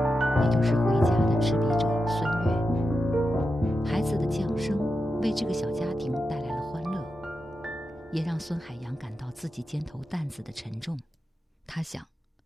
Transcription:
grand piano
Already playing: C2 C3 D4 A4 D5 F#5
0.05 A5
0.21 F#6
0.35 A#1
0.53 A#2
0.68 D4
0.85 G4
1.02 A1
1.18 A2
1.35 D4
1.53 A4
1.70 F5
1.89 D5
2.07 A5
2.25 F6
2.46 A1
2.68 E2
2.90 C#4
3.13 A#4
3.34 D2
3.62 A2
3.89 D3
4.17 F3
4.48 A3
4.80 D4
5.13 F4
5.45 A4
5.78 D5
6.13 F5
6.50 A5
6.85 D6
7.23 F6
7.64 A6

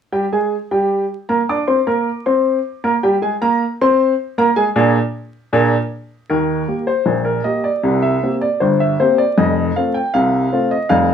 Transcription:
upright piano
0.12 G3 G4 G5
0.32 G#3 G#4 G#5
0.71 G3 G4 G5
1.29 A#3 A#4 A#5
1.49 D4 D5 D6
1.68 C4 C5 C6
1.87 A#3 A#4 A#5
2.26 C4 C5 C6
2.84 A#3 A#4 A#5
3.03 G3 G4 G5
3.22 G#3 G#4 G#5
3.41 A#3 A#4 A#5
3.81 C4 C5 C6
4.38 A#3 A#4 A#5
4.56 G#3 G#4 G#5
4.76 A#2 A#3 D4 G#4
5.53 A#2 A#3 D4 G#4
6.30 D#2 D#3 A#4
6.68 A#3 G4
6.87 C5
7.06 A#1 A#2
7.25 A#4
7.44 A#3 G4 D#5
7.64 D5
7.83 C2 C3
8.02 E5
8.23 A#3 C4 G4
8.41 D5
8.60 G1 G2 C5
8.80 E5
9.00 A#3 C4 G4 C5
9.18 D5
9.38 F1 F2 D#5
9.76 A3 C4 F4 F5
9.94 G5
10.14 C2 C3 F5
10.53 A3 C4 F4
10.71 D#5
10.89 F1 F2 F5

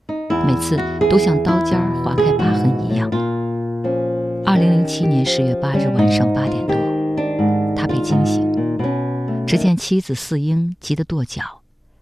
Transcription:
nylon-string guitar
0.09 D#4
0.30 E2 E4
0.78 F#4
1.01 E3 G#4
1.48 E4
1.71 B2
2.18 G#4
2.39 G#2 F#4
2.90 A2
3.12 A#2 F4
3.84 F3 C#4
4.55 D#3 C#4 G4
5.03 G4
5.26 F3
5.74 G3 C#4
5.97 G#2 D#4
6.47 F4
6.68 D#3 G4
7.17 D4
7.39 G#2
7.89 F4
8.09 G#2 D#4
8.57 A#2
8.79 B2
8.84 C#4
9.28 A3
9.51 D#3 A3

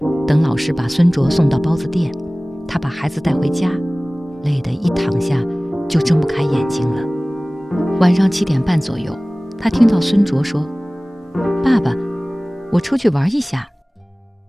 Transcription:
upright piano
0.01 D#3 A#3 C4
0.06 G4
1.21 F3 A3
1.27 D#4 G4
3.25 F3 C4
3.31 D4 A4
4.84 F3 A#3
4.91 D4 G4
5.72 D4 F4
5.97 G4
6.13 F4 A4
6.38 G4 A#4
6.50 D3 A#3 C4
6.55 D#3 G4
7.71 F3 A3
7.77 D#4 F4
7.87 G4
9.72 F3 C4
9.79 D4 A4
11.35 F3 A#3
11.41 D4 G4

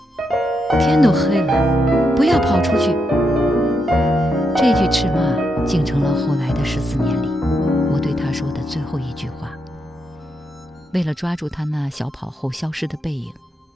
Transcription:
grand piano
0.19 D#5
0.30 A#4 C#5 F5
0.70 D#2 D#3 A#4 C#5 F#5
1.12 F#3 C#4 D#4
1.35 D#5
1.48 C2 E3 A#4 G5
1.53 E5
1.87 G4 A#4 E5
1.92 A#3 C4 C#4 E4
2.28 F5
2.32 F2 G#4 B4
2.54 D#5
2.69 G#3 D#4 F4 D#5
2.74 G#4 B4
3.09 A#1 D3 F4 D5
3.13 G#4
3.36 G#4 D5
3.40 F4
3.51 G#3 A#3 B3 D4
3.88 D#2 F5
3.92 A#4 C#5
4.31 F#3 C#4 D#4
4.55 A#4 C#5 F#5
4.73 A#1
5.14 F#3 C#4 D#4
5.38 F#4 D#5
5.42 A#4
5.56 A#1
6.01 F#3 C#4 D#4
6.49 A#1
6.99 F#3 C#4 D#4
7.42 D#2
7.51 D#3
7.59 F#3
7.67 C#4

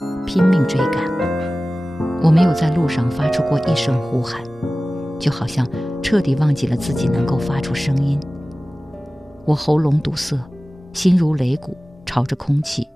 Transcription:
grand piano
Already playing: C#3 G#3 C#4 E4 G#4 E5
0.39 E3 G#3 C#4 A#4
0.79 D#4 B4
1.19 F2 F4 C5
2.00 F3 A3 C4
2.37 A4 F5
2.80 C3 A3 C4
3.21 F#4 D#5
3.65 A#2 F4 C#5
4.63 F3 A#3 C#4
5.73 F3 A#3 C#4
6.77 A#1
6.85 F2
6.93 C#3 A#4
7.01 F3
7.09 A#3
7.16 F4

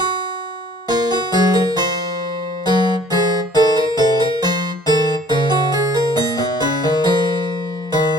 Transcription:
harpsichord
0.00 F#4
0.89 A#3 F4
1.11 F#4
1.32 F#3 G#4
1.54 A#4
1.77 F3 C5
2.66 F#3 A#4
3.10 F3 G#4
3.55 D#3 A4
3.77 A#4
3.98 C3 A4
4.20 A#4
4.43 F3 C5
4.86 D#3 A4
5.29 C#3 A#4
5.50 F#4
5.72 G#4
5.95 A#4
6.16 A#2 D#5
6.38 B2
6.61 C#3 B4
6.84 D#3
7.04 F3 A#4
7.93 D#3 B4

